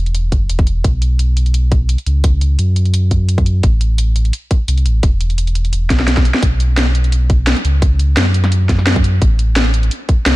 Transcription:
Already playing: E1
0.06 closed hi-hat
0.15 closed hi-hat
0.32 F#1, kick, closed hi-hat
0.49 E1, closed hi-hat
0.59 kick, closed hi-hat
0.67 closed hi-hat
0.84 B1, kick, closed hi-hat
1.02 closed hi-hat
1.19 closed hi-hat
1.37 closed hi-hat
1.46 closed hi-hat
1.54 closed hi-hat
1.72 kick, closed hi-hat
1.89 closed hi-hat
1.98 closed hi-hat
2.06 C#2, closed hi-hat
2.24 kick, closed hi-hat
2.41 closed hi-hat
2.59 F#2, closed hi-hat
2.76 closed hi-hat
2.85 closed hi-hat
2.94 closed hi-hat
3.11 kick, closed hi-hat
3.29 closed hi-hat
3.38 kick, closed hi-hat
3.46 closed hi-hat
3.63 A1, kick, closed hi-hat
3.81 closed hi-hat
3.98 closed hi-hat
4.16 closed hi-hat
4.25 closed hi-hat
4.33 closed hi-hat
4.51 kick, closed hi-hat
4.68 C2, closed hi-hat
4.78 closed hi-hat
4.86 A1, closed hi-hat
5.03 E1, kick, closed hi-hat
5.21 closed hi-hat
5.30 closed hi-hat
5.38 closed hi-hat
5.47 closed hi-hat
5.55 closed hi-hat
5.65 closed hi-hat
5.73 E1, closed hi-hat
5.90 B1, kick, snare, closed hi-hat
6.00 snare
6.08 snare, closed hi-hat
6.17 kick, snare, closed hi-hat
6.25 closed hi-hat
6.35 snare
6.43 B1, kick, closed hi-hat
6.60 closed hi-hat
6.78 snare, closed hi-hat
6.95 closed hi-hat
7.04 closed hi-hat
7.12 closed hi-hat
7.30 kick, closed hi-hat
7.47 snare, closed hi-hat
7.57 snare, closed hi-hat
7.65 C#2, closed hi-hat
7.82 kick, closed hi-hat
7.99 closed hi-hat
8.17 F#2, snare, closed hi-hat
8.34 closed hi-hat
8.44 snare, closed hi-hat
8.52 closed hi-hat
8.69 kick, snare, closed hi-hat
8.79 snare
8.87 snare, closed hi-hat
8.96 kick, snare, closed hi-hat
9.04 closed hi-hat
9.22 A1, kick, closed hi-hat
9.39 closed hi-hat
9.56 snare, closed hi-hat
9.74 closed hi-hat
9.83 closed hi-hat
9.91 closed hi-hat
10.09 kick, closed hi-hat
10.26 C2, snare, closed hi-hat

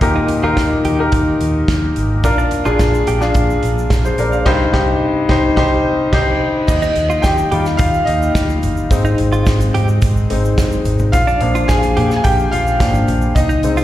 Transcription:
0.01 D#2 A#2 D#3 D#4 G4 A#4, kick, closed hi-hat
0.16 D#4
0.28 closed hi-hat, floor tom
0.43 D#2 D#4 F4 G4 A#4
0.57 D#2, kick, snare, closed hi-hat
0.85 D#2 G4, closed hi-hat, floor tom
0.99 D#4 G4 A#4
1.12 D#2, kick, closed hi-hat
1.41 D#2, closed hi-hat
1.68 D#2, kick, snare, closed hi-hat
1.96 G#1, closed hi-hat
2.24 A#1 A#3 D4 F4 A#4, kick, closed hi-hat, shaker
2.38 D4, shaker
2.51 closed hi-hat, floor tom, shaker
2.65 A#1 D4 F4 G#4, shaker
2.79 A#1, kick, snare, closed hi-hat, shaker
2.94 shaker
3.07 A#1 G4, closed hi-hat, shaker
3.21 D4 F4 G#4, snare, shaker
3.34 A#1, kick, closed hi-hat, shaker
3.50 shaker
3.63 A#1, closed hi-hat, shaker
3.78 shaker
3.90 A#1, kick, snare, closed hi-hat, shaker
4.05 G#4 C5, shaker
4.18 A#1 A#4 D5, closed hi-hat, shaker
4.32 D5 F5, shaker
4.46 C2 G2 C3 C4 D#4 G4 C5, kick, snare, crash
4.73 C2 D#4 G4, kick, snare
5.29 C2 D#4 G4 C5, kick, snare
5.56 C2 D#4 G4 C5, kick, snare
6.13 C2 D#4 G4 C5, kick, snare, crash
6.67 D#2 D#3 A#3 D#4 F4 G4 D#5, kick, crash, shaker
6.82 D#4, shaker
6.96 D#2, closed hi-hat
7.10 F4, shaker
7.22 D#2 G4 G5, kick, snare, closed hi-hat, shaker
7.38 shaker
7.51 D#3 G3 D#4 F4 G4, closed hi-hat, floor tom
7.65 snare, shaker
7.77 D#2 F4 F5, kick, closed hi-hat, shaker
7.94 shaker
8.05 D#2 D#4 D#5, closed hi-hat
8.22 shaker
8.35 D2, kick, snare, closed hi-hat, shaker
8.49 shaker
8.63 G1, closed hi-hat, floor tom, shaker
8.77 shaker
8.90 G#1 G#3 C4 D#4, kick, closed hi-hat, shaker
9.05 D#4, shaker
9.18 G#1, closed hi-hat
9.33 F4, shaker
9.46 G#1, kick, snare, closed hi-hat, shaker
9.61 closed hi-hat, shaker
9.74 G#2 G4, closed hi-hat, floor tom
9.88 shaker
10.02 G#1, kick, closed hi-hat, shaker
10.16 shaker
10.30 G#1 G#3 C4 D#4, closed hi-hat
10.45 shaker
10.58 G1, kick, snare, closed hi-hat, shaker
10.72 shaker
10.85 G#1, closed hi-hat, floor tom, shaker
10.99 floor tom, shaker
11.12 A#1 F3 A#3 D4 F4 F5, kick, closed hi-hat, shaker
11.27 D4, shaker
11.41 A#1 F3 A#3 D4, closed hi-hat
11.55 F4, closed hi-hat, shaker
11.68 A#1 G#4 G#5, kick, snare, closed hi-hat, shaker
11.83 closed hi-hat, shaker
11.97 A#2 G4, closed hi-hat, floor tom
12.11 snare, shaker
12.16 G#5
12.24 A#1 G4 G5, kick, closed hi-hat, shaker
12.39 shaker
12.51 A#1 F4 F5, closed hi-hat
12.67 shaker
12.80 G#1 F3 A#3 D4, kick, snare, closed hi-hat, shaker
12.94 shaker
13.08 A#1, closed hi-hat, floor tom, shaker
13.21 shaker
13.35 C2 C3 G#3 C4 D#4 D#5, kick, closed hi-hat, shaker
13.49 D#4, shaker
13.63 C2 G#3 C4 D#4, closed hi-hat, shaker
13.77 F4, closed hi-hat, shaker

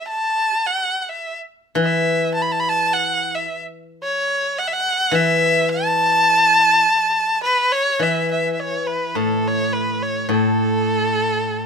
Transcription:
0.08 A5
0.66 F#5
1.02 F#5
1.09 E5
1.75 E3
1.84 E5
2.34 A5
2.42 B5
2.52 A5
2.60 B5
2.69 A5
2.94 F#5
3.35 E5
4.03 C#5
4.59 F#5
4.67 E5
4.73 F#5
5.11 E3 E5
5.69 A5
7.43 B4
7.72 C#5
7.99 E3 E5
8.32 E5
8.53 E5
8.60 C#5
8.87 B4
9.15 A2 A4
9.47 C#5
9.73 B4
10.02 C#5
10.29 A2 A4

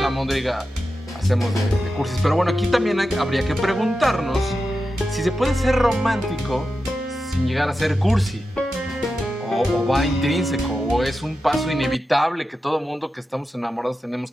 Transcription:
Already playing: C2
0.29 C#2, kick, hi-hat pedal, ride
0.60 ride
0.76 D#2, kick, ride
1.07 snare
1.22 G2, hi-hat pedal
1.40 snare
1.55 snare
1.70 F2 G#3 G#4, kick, crash
2.16 G2, kick, hi-hat pedal, ride
2.48 F3 F4
2.63 D#2, kick, ride
3.10 F2 G#3 G#4, kick, snare, hi-hat pedal, ride
3.40 kick, ride
3.56 A#1 A#3 A#4, kick, ride
4.03 C2, kick, hi-hat pedal, ride
4.34 G3 G4, kick, crash
4.49 A#1
4.97 G#1 G#3 G#4, kick, hi-hat pedal, ride
5.44 F1 C4 C5, kick, ride
5.90 G#1, kick, hi-hat pedal, ride
6.22 G#3 G#4, ride
6.37 C2, kick, ride
6.84 D#2 C4 C5, kick, hi-hat pedal, ride
7.32 F2, kick, ride
7.78 G2, kick, hi-hat pedal, ride
8.09 kick, ride
8.25 G#2, kick, ride
8.54 C#4 C#5, muted upright bass stroke
8.71 F2 C4 C5, kick, hi-hat pedal, ride
8.86 D#2, snare
9.01 C2 A#3 A#4, snare, ride
9.18 A#2 G#3 G#4, kick, ride
9.51 G3 G4
9.64 G#2 F3, kick, snare, hi-hat pedal, ride
9.69 F4
9.95 C#3 C#4, muted upright bass stroke, kick, crash
10.11 F2
10.58 D#2, kick, snare, hi-hat pedal, ride
10.89 kick, ride
11.05 C#2, kick, ride
11.52 C2 D#4 D#5, kick, hi-hat pedal, ride
11.83 C4 C5, ride

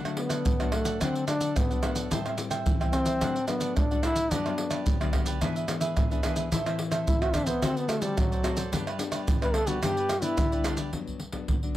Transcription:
Already playing: D3
0.05 F#3 A3 D4 A4 D5 F#5, pandeiro, tamborim, maracas
0.17 B3, muted cavaquinho stroke, pandeiro
0.29 A4 D5 F#5, pandeiro, tamborim, maracas
0.45 A2, pandeiro, maracas, surdo
0.60 F#3 A3 D4 A4 D5 F#5, pandeiro, tamborim, maracas
0.72 A3 D4 A4 D5 F#5, pandeiro, tamborim
0.85 A4 D5 F#5, pandeiro, maracas
1.01 D3 F#3 A3 C4 D4 A4 D5 F#5, pandeiro, tamborim, maracas, surdo
1.15 A4 D5 F#5, pandeiro, maracas
1.27 F#3 A3 D4, muted cavaquinho stroke, pandeiro, tamborim, maracas
1.41 A4 D5 F#5, pandeiro, maracas
1.56 A2 B3, pandeiro, tamborim, maracas, surdo
1.70 F#3 A3 D4 A4 D5 F#5, pandeiro, maracas
1.82 F#3 A3 D4 A4 D5 F#5, pandeiro, tamborim, maracas
1.95 A4 D5 F#5, pandeiro, maracas
2.10 A2 G3 C4 E4 A4 C5 E5 G5, pandeiro, maracas, surdo
2.25 G3 C4 E4 C5 E5 G5, pandeiro, tamborim, maracas
2.37 G3 C4 E4, muted cavaquinho stroke, pandeiro, maracas
2.50 C5 E5 G5, pandeiro, tamborim, maracas
2.66 E3, pandeiro, maracas, surdo
2.80 G3 C4 E4 C5 E5 G5, pandeiro, tamborim, maracas
2.93 C4 A4 C5 E5 G5, pandeiro, tamborim, maracas
3.05 C5 E5 G5, pandeiro, maracas
3.21 A2 F#3 A3 D4 A4 D5 F#5, pandeiro, tamborim, maracas, surdo
3.36 A4 D5 F#5, pandeiro, maracas
3.48 F#3 A3 B3 D4, muted cavaquinho stroke, pandeiro, tamborim, maracas
3.60 A4 D5 F#5, pandeiro, maracas
3.76 A2 D4, pandeiro, tamborim, maracas, surdo
3.91 F#3 A3 D4 A4 D5 F#5, pandeiro, maracas
4.03 F#3 A3 D4 E4 A4 D5 F#5, pandeiro, tamborim, maracas
4.16 A4 D5 F#5, pandeiro, maracas
4.31 G2 F#3 B3 D4 F#4 G4 B4 D5, pandeiro, maracas, surdo
4.45 F#3 B3 D4 G4 B4 D5, pandeiro, tamborim, maracas
4.58 muted cavaquinho stroke, pandeiro
4.70 G4 B4 D5, pandeiro, tamborim, maracas
4.86 D3, pandeiro, maracas, surdo
5.00 F#3 B3 D4 G4 B4 D5, pandeiro, tamborim, maracas
5.13 F#4 G4 B4 D5, pandeiro, tamborim, surdo
5.25 G4 B4 D5, pandeiro, maracas
5.41 G#2 E3 B3 D4 G#4 B4 E5, pandeiro, tamborim, maracas, surdo
5.56 G#4 B4 E5, pandeiro, maracas
5.68 E3 B3 D4, muted cavaquinho stroke, pandeiro, tamborim, maracas
5.80 G#4 B4 E5, pandeiro, maracas
5.96 G#2, pandeiro, tamborim, maracas, surdo
6.10 E3 B3 D4 G#4 B4 E5, pandeiro, maracas
6.23 E3 B3 D4 G#4 B4 E5, pandeiro, tamborim, maracas
6.36 G#4 B4 E5, pandeiro, maracas
6.51 A2 E3 C4 E4 A4 C5 E5, pandeiro, maracas, surdo
6.66 E3 C4 E4 A4 C5 E5, pandeiro, tamborim, maracas
6.78 muted cavaquinho stroke, pandeiro
6.91 A4 C5 E5, pandeiro, tamborim, maracas
7.06 E3 E4, pandeiro, maracas, surdo
7.21 E3 C4 E4 F#4 A4 C5 E5, pandeiro, tamborim, maracas
7.33 D4 E4 A4 C5 E5, pandeiro, tamborim, maracas, surdo
7.46 B3 A4 C5 E5, pandeiro, maracas
7.62 D3 A3 C4 F#4 A4 C5 D5, pandeiro, tamborim, maracas, surdo
7.76 B3 A4 C5 D5, pandeiro, maracas
7.88 A3 C4 F#4, muted cavaquinho stroke, pandeiro, tamborim, maracas
8.02 G3 A4 C5 D5, pandeiro, maracas
8.17 A2 F#3, pandeiro, tamborim, maracas, surdo
8.32 A4 C5 D5, pandeiro, maracas
8.43 A3 C4 F#4 A4 C5 D5, pandeiro, tamborim, maracas
8.57 A4 C5 D5, pandeiro, maracas
8.71 G2 G3 B3 D4 G4 B4 D5, pandeiro, maracas, surdo
8.87 G4 B4 D5, pandeiro, tamborim, maracas
8.98 G3 B3 D4, muted cavaquinho stroke, pandeiro, maracas
9.12 G4 B4 D5, pandeiro, tamborim, maracas
9.27 D3, pandeiro, maracas, surdo
9.41 G3 B3 D4 G4 B4 D5, pandeiro, tamborim, maracas
9.54 D4 G4 A4 B4 D5, pandeiro, tamborim
9.66 G3 B3 D4 F#4 G4 B4 D5, pandeiro, maracas
9.82 G2 G3 B3 D4 G4 B4 D5, pandeiro, tamborim, maracas, surdo
9.97 G4 B4 D5, pandeiro, maracas
10.09 muted cavaquinho stroke, pandeiro, tamborim, maracas
10.21 G3 B3 D4 E4 G4 B4 D5, pandeiro, maracas
10.38 D3, pandeiro, tamborim, maracas, surdo
10.52 G3 B3 D4 G4 B4 D5, pandeiro, maracas
10.64 D4 G4 B4 D5, pandeiro, tamborim, maracas
10.77 G4 B4 D5, pandeiro, maracas
10.93 G2 F#3 B3 D4, pandeiro, surdo
11.07 pandeiro, surdo
11.20 pandeiro
11.32 F#3 B3 D4, pandeiro, surdo
11.48 D3, pandeiro, surdo
11.63 F#3 B3 D4, pandeiro

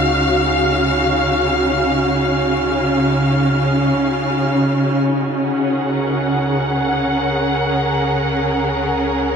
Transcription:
Already playing: C#2 C#3 C#4 D#4 F#4 F5 F6
4.98 C#2
5.44 G#4 F#5
5.69 A#4

